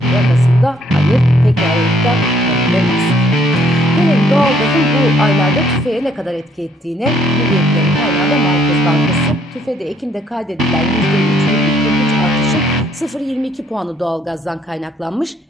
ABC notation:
X:1
M:4/4
L:1/16
Q:1/4=68
K:Em
V:1 name="Distorted electric guitar" clef=bass
[E,,B,,] [E,,B,,]2 z [G,,D,] [E,,B,,]2 [A,,E,A,]3 [B,,F,B,]2 [^A,,=F,] [=A,,E,] [B,,^F,] [D,A,] | [E,,B,,E,]2 [G,,D,G,]2 [D,A,D]4- [D,A,D] [E,,B,,] z6 | [E,,B,,E,]2 [G,,D,G,]2 [D,A,D]4- [D,A,D] [E,,B,,] z6 | [E,,B,,E,]2 [G,,D,G,]2 [D,A,D]4- [D,A,D] [E,,B,,] z6 |]